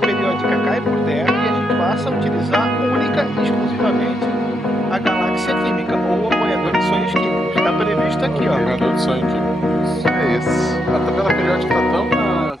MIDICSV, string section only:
0, 0, Header, 1, 2, 480
1, 0, Start_track
1, 0, Key_signature, 5, "minor"
1, 0, Tempo, 833333
1, 20, Time_signature, 6, 3, 24, 8
1, 7201, End_track
2, 0, Start_track
2, 0, Title_t, "String section"
2, 0, Program_c, 0, 48
2, 0, Note_on_c, 0, 68, 56
2, 9, Note_on_c, 0, 44, 53
2, 10, Note_on_c, 0, 51, 46
2, 10, Note_on_c, 0, 58, 46
2, 12, Note_on_c, 0, 59, 46
2, 1431, Note_off_c, 0, 68, 0
2, 1463, Note_on_c, 0, 66, 59
2, 2880, Note_off_c, 0, 44, 0
2, 2880, Note_off_c, 0, 51, 0
2, 2881, Note_off_c, 0, 59, 0
2, 2896, Note_off_c, 0, 66, 0
2, 2910, Note_on_c, 0, 70, 52
2, 2912, Note_on_c, 0, 39, 46
2, 2912, Note_on_c, 0, 51, 47
2, 2913, Note_on_c, 0, 54, 46
2, 5765, Note_off_c, 0, 58, 0
2, 5771, Note_off_c, 0, 70, 0
2, 5772, Note_off_c, 0, 54, 0
2, 5797, Note_on_c, 0, 59, 52
2, 5799, Note_on_c, 0, 54, 49
2, 5799, Note_on_c, 0, 66, 62
2, 7201, Note_off_c, 0, 39, 0
2, 7201, Note_off_c, 0, 51, 0
2, 7201, Note_off_c, 0, 54, 0
2, 7201, Note_off_c, 0, 59, 0
2, 7201, Note_off_c, 0, 66, 0
2, 7201, End_track
0, 0, End_of_file